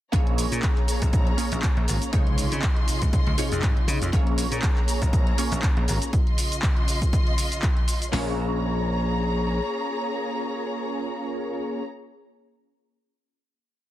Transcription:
0.12 A#1 A#3 C#4 F4 G#4 C#5 A#5, kick, closed hi-hat, cabasa
0.27 closed hi-hat
0.38 open hi-hat, cabasa
0.52 A#2, closed hi-hat, cabasa
0.63 kick, clap, closed hi-hat, cabasa
0.76 clap, closed hi-hat
0.88 open hi-hat, cabasa
1.02 A#1, kick, closed hi-hat, cabasa
1.13 kick, closed hi-hat, cabasa
1.27 closed hi-hat
1.37 A#3 C#4 F4 G#4 C#5, open hi-hat, cabasa
1.52 A#1, closed hi-hat, cabasa
1.63 kick, clap, closed hi-hat, cabasa
1.77 A#1, closed hi-hat
1.88 G#1, open hi-hat, cabasa
2.02 closed hi-hat, cabasa
2.12 C#2 C3 D#4 F4 G#4 C#5 D#5 C6, kick, closed hi-hat, cabasa
2.27 closed hi-hat
2.38 open hi-hat, cabasa
2.52 C#3, closed hi-hat, cabasa
2.62 kick, clap, closed hi-hat, cabasa
2.77 closed hi-hat
2.88 muted slap bass stroke, open hi-hat, cabasa
3.02 C#2, kick, closed hi-hat, cabasa
3.13 kick, closed hi-hat, cabasa
3.27 C#2, closed hi-hat
3.37 C3 D#4 F4 G#4 C#5, open hi-hat, cabasa
3.52 F2, closed hi-hat, cabasa
3.62 G#2, kick, clap, closed hi-hat, cabasa
3.77 closed hi-hat
3.88 C#3, open hi-hat, cabasa
4.02 F2, closed hi-hat, cabasa
4.12 A#1 A#3 C#4 F4 G#4 C#5 A#5, kick, closed hi-hat, cabasa
4.27 closed hi-hat
4.38 open hi-hat, cabasa
4.51 A#2, closed hi-hat, cabasa
4.62 kick, clap, closed hi-hat, cabasa
4.76 clap, closed hi-hat
4.88 open hi-hat, cabasa
5.02 A#1, kick, closed hi-hat, cabasa
5.13 kick, closed hi-hat, cabasa
5.27 closed hi-hat
5.37 A#3 C#4 F4 G#4 C#5, open hi-hat, cabasa
5.52 A#1, closed hi-hat, cabasa
5.62 kick, clap, closed hi-hat, cabasa
5.77 A#1, closed hi-hat
5.88 G#1, open hi-hat, cabasa
6.02 closed hi-hat, cabasa
6.13 C#3 F4 D#5 C6, kick, closed hi-hat, cabasa
6.27 closed hi-hat
6.38 open hi-hat, cabasa
6.52 closed hi-hat, cabasa
6.63 kick, clap, closed hi-hat, cabasa
6.77 closed hi-hat
6.88 open hi-hat, cabasa
7.02 kick, closed hi-hat, cabasa
7.13 kick, closed hi-hat, cabasa
7.27 closed hi-hat
7.38 open hi-hat, cabasa
7.52 closed hi-hat, cabasa
7.62 kick, clap, closed hi-hat, cabasa
7.77 closed hi-hat
7.88 open hi-hat, cabasa
8.02 closed hi-hat, cabasa
8.12 A#1 A#3 C#4 F4 G#4 C#5 A#5, snare, open hi-hat

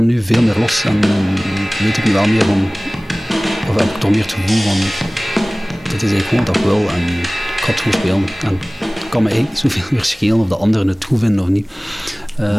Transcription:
0.34 kick, ride
0.68 ride
0.88 kick
1.03 snare, ride
1.37 ride
1.57 ride
1.72 ride
2.06 ride
2.25 ride
2.41 snare, ride
2.75 ride
2.94 kick
3.10 kick, ride
3.30 snare
3.44 snare, ride
3.63 kick
3.79 snare, ride
4.14 ride
4.48 open hi-hat
4.82 ride
5.01 kick
5.17 ride
5.37 snare
5.51 ride
5.70 kick
5.86 kick, ride
6.20 ride
6.39 kick
6.54 snare, ride
6.90 ride
7.08 ride
7.24 ride
7.58 ride
7.77 ride
7.93 snare, ride
8.28 ride
8.46 kick
8.61 kick, ride
8.82 snare
8.96 snare, ride
9.15 kick
9.31 snare, ride
9.66 ride
9.99 open hi-hat
10.35 ride
10.52 kick
10.68 ride
10.89 snare
11.03 ride
11.22 kick

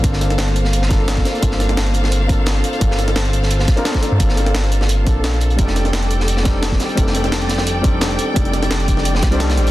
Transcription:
Already playing: A#3 C4 D4 F4 A4 C5 F5
0.00 G1 A#3 C4 D4, kick, closed hi-hat
0.05 F4 A4
0.13 snare
0.21 snare, closed hi-hat
0.30 G1, snare, closed hi-hat
0.38 snare, closed hi-hat
0.48 closed hi-hat
0.56 closed hi-hat
0.65 snare
0.73 closed hi-hat
0.82 snare
0.88 A#3 C4 D4 F4, kick, snare, closed hi-hat
0.93 A4
1.08 snare, closed hi-hat
1.17 kick, snare
1.25 snare, closed hi-hat
1.35 closed hi-hat
1.40 G1 A#3 C4 D4 F4, kick, closed hi-hat
1.45 A4
1.51 snare
1.60 snare, closed hi-hat
1.69 G1, snare, closed hi-hat
1.77 snare, closed hi-hat
1.86 snare, closed hi-hat
1.94 closed hi-hat
2.04 snare
2.12 closed hi-hat
2.27 A#3 C4 D4 F4, kick, closed hi-hat
2.32 A4
2.46 snare, closed hi-hat
2.55 closed hi-hat
2.64 closed hi-hat
2.73 closed hi-hat
2.79 G1 A#3 C4 D4 F4, kick, closed hi-hat
2.84 A4
2.91 snare
2.98 snare, closed hi-hat
3.08 G1, snare, closed hi-hat
3.16 snare, closed hi-hat
3.25 closed hi-hat
3.33 closed hi-hat
3.43 snare
3.51 closed hi-hat
3.59 snare
3.68 kick, snare, closed hi-hat
3.76 A#3 C4 D4 F4 A#4, closed hi-hat
3.84 A#3 C4 D4 F4 A4, snare, closed hi-hat
3.94 kick, snare
4.02 snare, closed hi-hat
4.12 G2
4.18 G1 A#3 C4 D4 F4, kick, closed hi-hat
4.23 A4
4.29 snare
4.37 snare, closed hi-hat
4.46 snare, closed hi-hat
4.54 snare, closed hi-hat
4.64 snare, closed hi-hat
4.72 closed hi-hat
4.81 snare
4.89 closed hi-hat
5.04 A#1 A#3 C4 D4 F4, kick, closed hi-hat
5.09 A4
5.24 snare, closed hi-hat
5.33 closed hi-hat
5.40 closed hi-hat
5.50 closed hi-hat
5.56 F1 G3 C4 D4 D#4 D5 G5, kick, closed hi-hat
5.61 A4
5.68 snare
5.76 snare, closed hi-hat
5.85 F1, snare, closed hi-hat
5.93 snare, closed hi-hat
6.02 closed hi-hat
6.10 closed hi-hat
6.20 snare
6.28 closed hi-hat
6.37 snare
6.43 G3 C4 D4 D#4, kick, snare, closed hi-hat
6.48 A4
6.63 snare, closed hi-hat
6.72 kick, snare
6.80 snare, closed hi-hat
6.89 closed hi-hat
6.95 F1 G3 C4 D4 D#4, kick, closed hi-hat
7.00 A4
7.07 snare
7.14 snare, closed hi-hat
7.24 F1, snare, closed hi-hat
7.32 snare, closed hi-hat
7.41 snare, closed hi-hat
7.49 snare, closed hi-hat
7.58 snare, closed hi-hat
7.67 closed hi-hat
7.82 G3 C4 D4 D#4, kick, closed hi-hat
7.87 A4
8.01 snare, closed hi-hat
8.10 closed hi-hat
8.19 closed hi-hat
8.34 F1 G3 C4 D4 D#4, kick, closed hi-hat
8.39 A4
8.45 closed hi-hat
8.53 snare, closed hi-hat
8.63 F1, snare, closed hi-hat
8.71 snare, closed hi-hat
8.80 closed hi-hat
8.88 kick, closed hi-hat
8.97 snare
9.05 F5, closed hi-hat
9.15 snare
9.22 C2, kick, snare, closed hi-hat
9.31 G3 C4 D4 D#4 C5, closed hi-hat
9.39 G3 C4 D4 D#4 A4, snare, closed hi-hat
9.49 snare, closed hi-hat
9.57 A1, snare, closed hi-hat
9.67 closed hi-hat

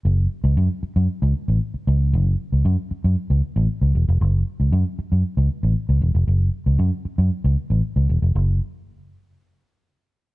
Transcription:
0.05 F#1
0.44 C#2
0.57 F#2
0.83 muted fingered electric bass stroke
0.96 F#2
1.22 C#2
1.48 A1
1.74 muted fingered electric bass stroke
1.87 C#2
2.13 F#1
2.52 C#2
2.65 F#2
2.91 muted fingered electric bass stroke
3.04 F#2
3.30 C#2
3.56 A1
3.82 C#2
3.95 E1
4.08 F1
4.21 F#1
4.60 C#2
4.72 F#2
4.99 muted fingered electric bass stroke
5.12 F#2
5.37 C#2
5.63 A1
5.89 C#2
6.01 E1
6.15 F1
6.27 F#1
6.66 C#2
6.79 F#2
7.05 muted fingered electric bass stroke
7.18 F#2
7.44 C#2
7.70 A1
7.96 C#2
8.09 E1
8.22 F1
8.35 F#1

